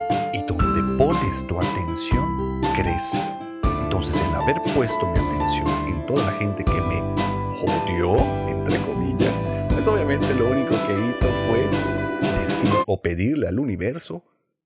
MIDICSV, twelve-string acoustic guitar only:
0, 0, Header, 1, 2, 480
1, 0, Start_track
1, 0, Tempo, 504626
1, 576, Time_signature, 3, 2, 24, 8
1, 12219, End_track
2, 0, Start_track
2, 0, Title_t, "Twelve-string acoustic guitar"
2, 0, Program_c, 0, 25
2, 3465, Note_on_c, 0, 50, 61
2, 3468, Note_on_c, 0, 53, 68
2, 3470, Note_on_c, 0, 62, 67
2, 3471, Note_on_c, 0, 57, 59
2, 3473, Note_on_c, 0, 64, 68
2, 3483, Note_on_c, 0, 69, 68
2, 3921, Note_off_c, 0, 57, 0
2, 3932, Note_on_c, 0, 57, 47
2, 3937, Note_off_c, 0, 62, 0
2, 3938, Note_off_c, 0, 64, 0
2, 3941, Note_off_c, 0, 69, 0
2, 3941, Note_on_c, 0, 62, 55
2, 3942, Note_on_c, 0, 64, 50
2, 3947, Note_off_c, 0, 53, 0
2, 3953, Note_on_c, 0, 69, 49
2, 3971, Note_off_c, 0, 50, 0
2, 4393, Note_off_c, 0, 57, 0
2, 4404, Note_on_c, 0, 57, 53
2, 4409, Note_off_c, 0, 69, 0
2, 4412, Note_off_c, 0, 62, 0
2, 4416, Note_on_c, 0, 62, 53
2, 4417, Note_off_c, 0, 64, 0
2, 4420, Note_on_c, 0, 69, 58
2, 4421, Note_on_c, 0, 64, 62
2, 4648, Note_off_c, 0, 69, 0
2, 4656, Note_off_c, 0, 57, 0
2, 4657, Note_off_c, 0, 64, 0
2, 4659, Note_on_c, 0, 69, 40
2, 4661, Note_off_c, 0, 62, 0
2, 4668, Note_on_c, 0, 64, 37
2, 4671, Note_on_c, 0, 62, 34
2, 4675, Note_on_c, 0, 57, 34
2, 4899, Note_off_c, 0, 57, 0
2, 4903, Note_off_c, 0, 64, 0
2, 4903, Note_off_c, 0, 69, 0
2, 4905, Note_off_c, 0, 62, 0
2, 4905, Note_on_c, 0, 50, 58
2, 4908, Note_on_c, 0, 53, 64
2, 4910, Note_on_c, 0, 57, 65
2, 4914, Note_on_c, 0, 69, 65
2, 4915, Note_on_c, 0, 64, 65
2, 4916, Note_on_c, 0, 62, 67
2, 5372, Note_off_c, 0, 57, 0
2, 5383, Note_on_c, 0, 57, 48
2, 5386, Note_off_c, 0, 50, 0
2, 5387, Note_off_c, 0, 62, 0
2, 5388, Note_off_c, 0, 53, 0
2, 5389, Note_off_c, 0, 69, 0
2, 5391, Note_off_c, 0, 64, 0
2, 5391, Note_on_c, 0, 62, 50
2, 5394, Note_on_c, 0, 64, 58
2, 5400, Note_on_c, 0, 69, 52
2, 5857, Note_off_c, 0, 57, 0
2, 5868, Note_on_c, 0, 57, 60
2, 5873, Note_off_c, 0, 62, 0
2, 5874, Note_off_c, 0, 69, 0
2, 5877, Note_off_c, 0, 64, 0
2, 5877, Note_on_c, 0, 62, 61
2, 5881, Note_on_c, 0, 64, 58
2, 5889, Note_on_c, 0, 69, 65
2, 6341, Note_off_c, 0, 57, 0
2, 6345, Note_on_c, 0, 55, 61
2, 6350, Note_off_c, 0, 62, 0
2, 6351, Note_off_c, 0, 64, 0
2, 6352, Note_off_c, 0, 69, 0
2, 6354, Note_on_c, 0, 62, 68
2, 6355, Note_on_c, 0, 64, 67
2, 6356, Note_on_c, 0, 71, 68
2, 6814, Note_off_c, 0, 55, 0
2, 6818, Note_on_c, 0, 55, 52
2, 6825, Note_off_c, 0, 62, 0
2, 6828, Note_on_c, 0, 62, 52
2, 6829, Note_off_c, 0, 64, 0
2, 6833, Note_off_c, 0, 71, 0
2, 6833, Note_on_c, 0, 64, 56
2, 6837, Note_on_c, 0, 71, 56
2, 7294, Note_off_c, 0, 55, 0
2, 7298, Note_on_c, 0, 55, 58
2, 7303, Note_off_c, 0, 62, 0
2, 7307, Note_on_c, 0, 62, 60
2, 7313, Note_off_c, 0, 64, 0
2, 7313, Note_off_c, 0, 71, 0
2, 7317, Note_on_c, 0, 64, 61
2, 7317, Note_on_c, 0, 71, 62
2, 7785, Note_off_c, 0, 55, 0
2, 7788, Note_off_c, 0, 62, 0
2, 7789, Note_on_c, 0, 55, 67
2, 7791, Note_off_c, 0, 71, 0
2, 7792, Note_on_c, 0, 62, 72
2, 7793, Note_off_c, 0, 64, 0
2, 7795, Note_on_c, 0, 71, 73
2, 7797, Note_on_c, 0, 64, 68
2, 8254, Note_off_c, 0, 55, 0
2, 8263, Note_off_c, 0, 62, 0
2, 8264, Note_off_c, 0, 64, 0
2, 8266, Note_on_c, 0, 55, 55
2, 8271, Note_off_c, 0, 71, 0
2, 8274, Note_on_c, 0, 62, 54
2, 8275, Note_on_c, 0, 64, 57
2, 8282, Note_on_c, 0, 71, 59
2, 8726, Note_off_c, 0, 55, 0
2, 8730, Note_off_c, 0, 62, 0
2, 8738, Note_on_c, 0, 55, 60
2, 8740, Note_off_c, 0, 64, 0
2, 8741, Note_off_c, 0, 71, 0
2, 8741, Note_on_c, 0, 62, 68
2, 8751, Note_on_c, 0, 64, 67
2, 8752, Note_on_c, 0, 71, 70
2, 8975, Note_off_c, 0, 71, 0
2, 8978, Note_off_c, 0, 64, 0
2, 8982, Note_off_c, 0, 55, 0
2, 8984, Note_off_c, 0, 62, 0
2, 8986, Note_on_c, 0, 71, 48
2, 8990, Note_on_c, 0, 64, 46
2, 9002, Note_on_c, 0, 62, 42
2, 9213, Note_off_c, 0, 62, 0
2, 9214, Note_off_c, 0, 64, 0
2, 9223, Note_on_c, 0, 55, 67
2, 9224, Note_on_c, 0, 62, 84
2, 9226, Note_off_c, 0, 71, 0
2, 9226, Note_on_c, 0, 64, 73
2, 9236, Note_on_c, 0, 71, 75
2, 9693, Note_off_c, 0, 55, 0
2, 9704, Note_on_c, 0, 55, 54
2, 9705, Note_off_c, 0, 62, 0
2, 9705, Note_off_c, 0, 64, 0
2, 9707, Note_off_c, 0, 71, 0
2, 9714, Note_on_c, 0, 62, 58
2, 9719, Note_on_c, 0, 71, 63
2, 9721, Note_on_c, 0, 64, 59
2, 9925, Note_off_c, 0, 71, 0
2, 9936, Note_on_c, 0, 71, 50
2, 9939, Note_off_c, 0, 64, 0
2, 9945, Note_off_c, 0, 55, 0
2, 9950, Note_off_c, 0, 62, 0
2, 9950, Note_on_c, 0, 64, 47
2, 9960, Note_on_c, 0, 62, 42
2, 10174, Note_on_c, 0, 55, 68
2, 10176, Note_off_c, 0, 62, 0
2, 10177, Note_off_c, 0, 64, 0
2, 10180, Note_off_c, 0, 71, 0
2, 10187, Note_on_c, 0, 62, 67
2, 10189, Note_on_c, 0, 64, 69
2, 10196, Note_on_c, 0, 71, 76
2, 10650, Note_off_c, 0, 55, 0
2, 10653, Note_off_c, 0, 62, 0
2, 10660, Note_off_c, 0, 64, 0
2, 10662, Note_off_c, 0, 71, 0
2, 10662, Note_on_c, 0, 55, 75
2, 10665, Note_on_c, 0, 62, 82
2, 10671, Note_on_c, 0, 64, 79
2, 10673, Note_on_c, 0, 71, 85
2, 11133, Note_off_c, 0, 55, 0
2, 11142, Note_off_c, 0, 64, 0
2, 11143, Note_off_c, 0, 62, 0
2, 11144, Note_on_c, 0, 55, 62
2, 11147, Note_off_c, 0, 71, 0
2, 11153, Note_on_c, 0, 64, 65
2, 11156, Note_on_c, 0, 62, 65
2, 11163, Note_on_c, 0, 71, 71
2, 11600, Note_off_c, 0, 55, 0
2, 11612, Note_on_c, 0, 55, 61
2, 11614, Note_off_c, 0, 62, 0
2, 11614, Note_off_c, 0, 64, 0
2, 11618, Note_off_c, 0, 71, 0
2, 11625, Note_on_c, 0, 64, 74
2, 11626, Note_on_c, 0, 62, 76
2, 11629, Note_on_c, 0, 71, 79
2, 12094, Note_off_c, 0, 55, 0
2, 12095, Note_on_c, 0, 53, 75
2, 12099, Note_on_c, 0, 57, 81
2, 12100, Note_off_c, 0, 62, 0
2, 12101, Note_off_c, 0, 64, 0
2, 12103, Note_off_c, 0, 71, 0
2, 12103, Note_on_c, 0, 60, 80
2, 12108, Note_on_c, 0, 65, 73
2, 12109, Note_on_c, 0, 72, 87
2, 12219, Note_off_c, 0, 53, 0
2, 12219, Note_off_c, 0, 57, 0
2, 12219, Note_off_c, 0, 60, 0
2, 12219, Note_off_c, 0, 65, 0
2, 12219, Note_off_c, 0, 72, 0
2, 12219, End_track
0, 0, End_of_file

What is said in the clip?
Y donde pones tu atención, crece. Entonces el haber puesto mi atención en toda la gente que me jodió, entre comillas, pues obviamente lo único que hizo fue decir o pedirle al universo